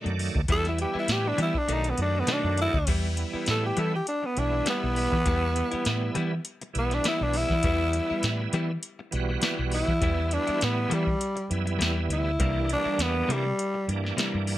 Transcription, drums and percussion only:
0.06 closed hi-hat soft
0.19 open hi-hat medium
0.35 kick medium
0.48 kick loud
0.48 closed hi-hat medium
0.65 snare soft
0.65 closed hi-hat soft
0.78 closed hi-hat medium
1.08 snare loud
1.08 closed hi-hat medium
1.38 closed hi-hat medium
1.55 kick medium
1.69 closed hi-hat medium
1.84 closed hi-hat soft
1.98 closed hi-hat medium
2.27 snare loud
2.27 closed hi-hat medium
2.58 closed hi-hat medium
2.74 kick medium
2.87 kick loud
2.87 closed hi-hat medium
2.87 crash medium
3.17 closed hi-hat medium
3.46 snare medium
3.46 closed hi-hat medium
3.77 closed hi-hat medium
4.07 closed hi-hat medium
4.37 closed hi-hat medium
4.66 snare loud
4.66 closed hi-hat medium
4.96 open hi-hat medium
5.12 kick medium
5.26 kick loud
5.26 closed hi-hat medium
5.56 closed hi-hat medium
5.72 closed hi-hat soft
5.85 snare loud
5.85 closed hi-hat medium
6.15 closed hi-hat medium
6.45 closed hi-hat medium
6.62 closed hi-hat soft
6.75 closed hi-hat medium
6.91 snare soft
6.91 closed hi-hat soft
7.04 snare loud
7.04 closed hi-hat loud
7.33 open hi-hat medium
7.50 kick medium
7.50 snare soft
7.63 kick loud
7.63 closed hi-hat medium
7.93 closed hi-hat medium
8.23 snare loud
8.23 closed hi-hat medium
8.53 closed hi-hat medium
8.83 closed hi-hat medium
9.12 closed hi-hat medium
9.42 snare loud
9.42 closed hi-hat medium
9.72 open hi-hat medium
9.88 kick medium
10.02 kick loud
10.02 closed hi-hat medium
10.31 closed hi-hat medium
10.47 closed hi-hat soft
10.61 snare loud
10.61 closed hi-hat medium
10.91 closed hi-hat medium
11.07 kick medium
11.21 closed hi-hat medium
11.37 closed hi-hat soft
11.51 closed hi-hat medium
11.67 closed hi-hat soft
11.81 snare loud
11.81 closed hi-hat medium
12.10 closed hi-hat medium
12.40 kick loud
12.40 closed hi-hat medium
12.69 closed hi-hat medium
12.99 snare medium
12.99 closed hi-hat medium
13.30 closed hi-hat medium
13.59 closed hi-hat medium
13.89 closed hi-hat medium
14.06 snare soft
14.18 snare loud
14.18 closed hi-hat medium
14.47 open hi-hat medium

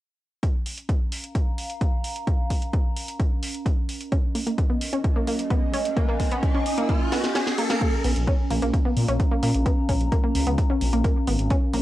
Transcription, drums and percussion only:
0.43 kick loud
0.43 closed hi-hat medium
0.66 open hi-hat loud
0.78 closed hi-hat medium
0.89 kick loud
0.89 closed hi-hat medium
1.12 open hi-hat loud
1.24 closed hi-hat medium
1.35 kick loud
1.35 closed hi-hat medium
1.58 open hi-hat loud
1.70 closed hi-hat medium
1.81 kick loud
1.81 closed hi-hat medium
2.04 open hi-hat loud
2.16 closed hi-hat medium
2.27 kick loud
2.27 closed hi-hat medium
2.50 kick medium
2.50 open hi-hat loud
2.62 closed hi-hat medium
2.73 kick loud
2.73 closed hi-hat medium
2.97 open hi-hat loud
3.08 closed hi-hat medium
3.20 kick loud
3.20 closed hi-hat medium
3.43 open hi-hat loud
3.55 closed hi-hat medium
3.66 kick loud
3.66 closed hi-hat medium
3.89 open hi-hat loud
4.01 closed hi-hat medium
4.12 kick loud
4.12 closed hi-hat medium
4.35 open hi-hat loud
4.47 closed hi-hat medium
4.58 kick loud
4.58 closed hi-hat medium
4.81 open hi-hat loud
4.93 closed hi-hat medium
5.04 kick loud
5.04 closed hi-hat medium
5.27 open hi-hat loud
5.39 closed hi-hat medium
5.50 kick loud
5.50 closed hi-hat medium
5.74 open hi-hat loud
5.85 closed hi-hat medium
5.97 kick loud
5.97 closed hi-hat medium
6.20 kick medium
6.20 open hi-hat loud
6.31 closed hi-hat medium
6.43 kick loud
6.43 closed hi-hat medium
6.66 open hi-hat loud
6.78 closed hi-hat medium
6.89 kick loud
6.89 closed hi-hat medium
7.12 snare medium
7.12 open hi-hat loud
7.24 snare medium
7.24 closed hi-hat medium
7.35 snare medium
7.35 closed hi-hat medium
7.47 snare medium
7.58 open hi-hat loud
7.70 snare medium
7.70 closed hi-hat medium
7.81 kick loud
7.81 closed hi-hat medium
7.81 crash medium
8.04 open hi-hat loud
8.16 closed hi-hat medium
8.27 kick loud
8.27 closed hi-hat medium
8.50 open hi-hat loud
8.62 closed hi-hat medium
8.74 kick loud
8.74 closed hi-hat medium
8.97 open hi-hat loud
9.08 closed hi-hat medium
9.20 kick loud
9.20 closed hi-hat medium
9.43 open hi-hat loud
9.54 closed hi-hat medium
9.66 kick loud
9.66 closed hi-hat medium
9.89 kick medium
9.89 open hi-hat loud
10.01 closed hi-hat medium
10.12 kick loud
10.12 closed hi-hat medium
10.35 open hi-hat loud
10.47 closed hi-hat medium
10.58 kick loud
10.58 closed hi-hat medium
10.81 open hi-hat loud
10.93 closed hi-hat medium
11.04 kick loud
11.04 closed hi-hat medium
11.27 open hi-hat loud
11.39 closed hi-hat medium
11.50 kick loud
11.50 closed hi-hat medium
11.73 open hi-hat loud

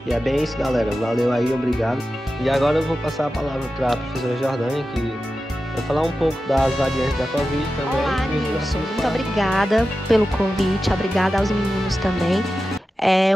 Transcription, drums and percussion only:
0.10 kick medium
0.10 closed hi-hat medium
0.38 closed hi-hat soft
0.65 closed hi-hat soft
0.92 snare medium
0.92 closed hi-hat medium
1.19 closed hi-hat medium
1.46 closed hi-hat medium
1.73 kick medium
1.73 closed hi-hat medium
2.00 closed hi-hat soft
2.27 kick medium
2.27 closed hi-hat medium
2.54 snare loud
2.54 closed hi-hat medium
2.81 closed hi-hat medium
3.08 closed hi-hat medium
3.35 kick medium
3.35 closed hi-hat medium
3.62 closed hi-hat soft
3.89 closed hi-hat medium
4.16 snare loud
4.16 closed hi-hat medium
4.43 closed hi-hat medium
4.70 closed hi-hat medium
4.96 kick medium
4.96 closed hi-hat medium
5.23 closed hi-hat medium
5.50 kick medium
5.50 closed hi-hat medium
5.77 snare medium
5.77 closed hi-hat medium
6.04 closed hi-hat medium
6.31 closed hi-hat medium
6.57 kick loud
6.57 crash loud
6.84 ride medium
7.11 kick medium
7.11 ride medium
7.37 snare loud
7.37 ride loud
7.64 ride medium
7.91 ride medium
8.18 kick loud
8.18 ride medium
8.45 ride medium
8.71 kick medium
8.71 ride medium
8.98 snare loud
8.98 ride loud
9.25 ride medium
9.52 ride medium
9.78 kick loud
9.78 ride loud
10.05 ride medium
10.32 kick medium
10.32 ride medium
10.59 snare loud
10.59 ride loud
10.85 ride medium
11.11 ride medium
11.38 kick loud
11.38 ride loud
11.65 ride medium
11.91 kick medium
11.91 ride medium
12.18 snare medium
12.32 snare medium
12.45 snare medium
12.58 snare medium
12.71 snare loud

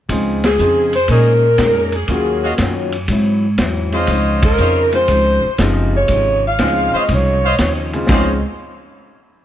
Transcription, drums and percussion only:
0.09 kick soft
0.09 ride medium
0.44 snare medium
0.44 ride medium
0.59 hi-hat pedal soft
0.93 ride soft
1.08 kick soft
1.08 ride medium
1.58 kick soft
1.58 snare medium
1.58 hi-hat pedal medium
1.58 ride medium
1.92 ride soft
2.08 kick soft
2.08 ride medium
2.58 kick soft
2.58 snare medium
2.58 hi-hat pedal medium
2.58 ride medium
2.92 ride soft
3.08 kick soft
3.08 ride medium
3.58 kick soft
3.58 snare medium
3.58 hi-hat pedal medium
3.58 ride medium
3.92 ride soft
4.07 kick soft
4.07 ride medium
4.42 kick medium
4.42 ride medium
4.57 hi-hat pedal soft
4.92 ride soft
5.08 kick soft
5.08 ride medium
5.58 kick soft
5.58 snare medium
5.58 hi-hat pedal medium
5.58 ride medium
6.08 kick soft
6.08 ride medium
6.59 kick soft
6.59 snare medium
6.59 hi-hat pedal medium
6.59 ride medium
7.09 kick soft
7.09 ride medium
7.58 kick soft
7.58 snare medium
7.58 hi-hat pedal medium
7.58 ride medium
7.93 ride soft
8.09 kick medium
8.09 snare medium
8.09 splash medium

